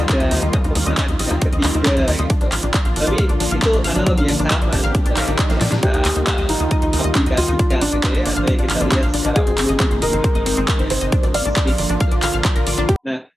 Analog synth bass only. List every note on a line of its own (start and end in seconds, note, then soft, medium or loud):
0.20 0.28 D#2 medium
0.31 0.39 D#2 medium
0.42 0.50 D#2 medium
0.64 0.72 D#2 medium
0.75 0.83 D#2 loud
0.86 0.94 D#2 medium
1.08 1.16 D#2 medium
1.20 1.27 A#1 loud
1.31 1.38 D#2 medium
1.53 1.60 D#2 medium
1.64 1.71 D#2 medium
1.75 1.82 D#2 medium
1.97 2.04 D#2 medium
2.08 2.15 D#2 loud
2.19 2.26 D#2 medium
2.41 2.48 A#1 medium
2.52 2.59 A#1 loud
2.63 2.70 A#1 medium
2.85 2.93 A#1 medium
2.96 3.04 G#1 loud
3.07 3.15 A#1 medium
3.29 3.37 A#1 medium
3.40 3.48 A#1 loud
3.51 3.59 A#1 medium
3.73 3.81 A#1 medium
3.84 3.92 A#1 medium
3.95 4.03 A#1 medium
4.17 4.25 A#1 medium
4.29 4.36 A#1 loud
4.39 4.47 A#1 medium
4.62 4.69 A#1 medium
4.73 4.80 G#1 loud
4.84 4.91 A#1 medium
5.06 5.13 A#1 medium
5.17 5.24 A#1 loud
5.28 5.35 A#1 medium
5.50 5.57 A#1 medium
5.61 5.68 A#2 loud
5.72 5.79 A#2 medium
5.94 6.01 D#2 medium
6.05 6.12 D#2 loud
6.16 6.23 D#2 medium
6.38 6.45 D#2 medium
6.49 6.56 A#1 loud
6.60 6.67 D#2 medium
6.82 6.90 D#2 medium
6.93 7.01 D#2 medium
7.04 7.12 D#2 medium
7.26 7.34 D#2 medium
7.37 7.45 D#2 medium
7.48 7.56 D#2 medium
7.70 7.78 A#1 medium
7.81 7.89 A#1 loud
7.92 8.00 A#1 medium
8.15 8.22 A#1 medium
8.26 8.33 G#1 loud
8.37 8.44 A#1 medium
8.59 8.66 A#1 medium
8.70 8.77 A#1 loud
8.81 8.88 A#1 medium
9.03 9.10 A#1 medium
9.14 9.21 A#1 loud
9.25 9.32 A#1 medium
9.47 9.54 G#1 medium
9.58 9.65 G#1 loud
9.69 9.76 G#1 medium
9.91 9.98 G#1 medium
10.02 10.09 D#1 loud
10.13 10.21 G#1 medium
10.35 10.43 G#1 medium
10.46 10.54 G#1 medium
10.57 10.65 G#1 medium
10.79 10.87 G#1 medium
10.90 10.98 G#1 loud
11.01 11.09 G#1 medium
11.23 11.31 A#1 medium
11.34 11.42 A#1 loud
11.46 11.53 A#1 medium
11.68 11.75 A#1 medium
11.79 11.86 G#1 loud
11.90 11.97 A#1 medium
12.12 12.19 A#1 medium
12.23 12.30 A#1 medium
12.34 12.41 A#1 medium
12.56 12.63 A#1 medium
12.67 12.74 A#1 medium
12.78 12.85 A#1 medium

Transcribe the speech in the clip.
ada campur tangan pihak ketiga gitu. Tapi itu analogi yang sama sebenarnya. Kalau kita uh, aplikasikan gitu ya atau yang kita lihat secara umum di, di dunia logistik gitu. Nah,